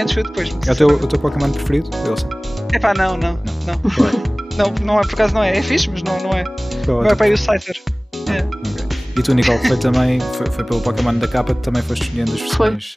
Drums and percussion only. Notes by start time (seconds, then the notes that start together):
0.11 kick, closed hi-hat
0.25 high woodblock
0.37 open hi-hat
0.51 closed hi-hat
0.63 kick, closed hi-hat
0.89 kick, open hi-hat, high woodblock
1.02 closed hi-hat
1.15 kick, closed hi-hat
1.40 open hi-hat
1.54 closed hi-hat
1.66 kick, closed hi-hat
1.92 open hi-hat
2.05 closed hi-hat
2.18 kick, closed hi-hat
2.31 high woodblock
2.44 open hi-hat
2.57 closed hi-hat
2.70 kick, closed hi-hat
2.95 kick, open hi-hat, high woodblock
3.09 closed hi-hat
3.21 kick, closed hi-hat
3.47 open hi-hat
3.61 open hi-hat
3.73 kick, closed hi-hat
3.99 open hi-hat
4.13 closed hi-hat
4.25 kick, closed hi-hat
4.39 high woodblock
4.51 open hi-hat
4.65 closed hi-hat
4.77 kick, closed hi-hat
5.03 kick, open hi-hat, high woodblock
5.16 closed hi-hat
5.29 kick, closed hi-hat
5.55 open hi-hat
5.68 closed hi-hat
5.80 kick, closed hi-hat
6.06 open hi-hat
6.20 closed hi-hat
6.32 kick, closed hi-hat
6.45 high woodblock
6.58 open hi-hat
6.71 closed hi-hat
6.84 kick, closed hi-hat
7.09 kick, open hi-hat, high woodblock
7.23 closed hi-hat
7.35 kick, closed hi-hat
7.61 open hi-hat
7.75 open hi-hat
7.87 kick, closed hi-hat
8.13 open hi-hat
8.27 closed hi-hat
8.39 kick, closed hi-hat
8.52 high woodblock
8.65 open hi-hat
8.78 closed hi-hat
8.91 kick, snare, closed hi-hat
9.17 kick, open hi-hat, high woodblock
9.30 closed hi-hat
9.42 kick, closed hi-hat
9.68 open hi-hat
9.82 closed hi-hat
9.94 kick, snare, closed hi-hat
10.20 open hi-hat
10.33 closed hi-hat
10.46 kick, closed hi-hat
10.59 high woodblock
10.72 open hi-hat
10.85 closed hi-hat
10.98 kick, snare, closed hi-hat
11.23 kick, open hi-hat, high woodblock
11.37 closed hi-hat
11.49 kick, closed hi-hat
11.75 open hi-hat
11.89 open hi-hat
12.01 kick, snare, closed hi-hat
12.27 open hi-hat
12.40 closed hi-hat
12.53 kick, closed hi-hat
12.66 high woodblock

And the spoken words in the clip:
antes, foi depois. É o teu, o teu Pokémon preferido, Wilson? Epá, não, não. Não. não. Não, não é por acaso não é. É fixe, mas não, não é. Qual não é para aí o Scyther. Yeah. Okay. E tu, Nicole, foi também foi, foi, pelo Pokémon da capa que também foste escolhendo as versões